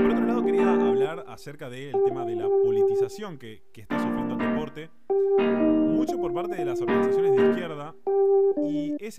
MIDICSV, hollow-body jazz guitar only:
0, 0, Header, 1, 2, 480
1, 0, Start_track
1, 0, Tempo, 496689
1, 558, Time_signature, 4, 2, 24, 8
1, 8675, End_track
2, 0, Start_track
2, 0, Title_t, "Hollow-body jazz guitar"
2, 0, Program_c, 0, 26
2, 0, Note_on_c, 0, 43, 68
2, 0, Note_on_c, 0, 53, 72
2, 0, Note_on_c, 0, 58, 75
2, 0, Note_on_c, 0, 62, 75
2, 523, Note_off_c, 0, 43, 0
2, 527, Note_off_c, 0, 53, 0
2, 529, Note_off_c, 0, 58, 0
2, 529, Note_off_c, 0, 62, 0
2, 556, Note_on_c, 0, 43, 50
2, 562, Note_on_c, 0, 53, 54
2, 567, Note_on_c, 0, 58, 53
2, 571, Note_on_c, 0, 62, 57
2, 850, Note_off_c, 0, 43, 0
2, 853, Note_off_c, 0, 53, 0
2, 855, Note_off_c, 0, 58, 0
2, 857, Note_off_c, 0, 62, 0
2, 3770, Note_on_c, 0, 43, 57
2, 3777, Note_on_c, 0, 53, 61
2, 3778, Note_on_c, 0, 58, 62
2, 3780, Note_on_c, 0, 62, 74
2, 4216, Note_off_c, 0, 43, 0
2, 4220, Note_off_c, 0, 53, 0
2, 4221, Note_off_c, 0, 58, 0
2, 4221, Note_off_c, 0, 62, 0
2, 4244, Note_on_c, 0, 48, 54
2, 4250, Note_on_c, 0, 55, 53
2, 4254, Note_on_c, 0, 58, 53
2, 4255, Note_on_c, 0, 63, 60
2, 4386, Note_off_c, 0, 48, 0
2, 4389, Note_off_c, 0, 55, 0
2, 4391, Note_off_c, 0, 58, 0
2, 4391, Note_off_c, 0, 63, 0
2, 5198, Note_on_c, 0, 48, 64
2, 5206, Note_on_c, 0, 55, 71
2, 5209, Note_on_c, 0, 58, 65
2, 5213, Note_on_c, 0, 63, 71
2, 5807, Note_off_c, 0, 48, 0
2, 5811, Note_off_c, 0, 55, 0
2, 5813, Note_off_c, 0, 58, 0
2, 5814, Note_off_c, 0, 63, 0
2, 6646, Note_on_c, 0, 48, 62
2, 6647, Note_on_c, 0, 55, 75
2, 6654, Note_on_c, 0, 58, 73
2, 6659, Note_on_c, 0, 63, 66
2, 6786, Note_off_c, 0, 48, 0
2, 6787, Note_off_c, 0, 55, 0
2, 6790, Note_off_c, 0, 58, 0
2, 6793, Note_off_c, 0, 63, 0
2, 7124, Note_on_c, 0, 48, 58
2, 7125, Note_on_c, 0, 55, 59
2, 7132, Note_on_c, 0, 58, 69
2, 7133, Note_on_c, 0, 63, 66
2, 7265, Note_off_c, 0, 48, 0
2, 7265, Note_off_c, 0, 55, 0
2, 7269, Note_off_c, 0, 58, 0
2, 7270, Note_off_c, 0, 63, 0
2, 8675, End_track
0, 0, End_of_file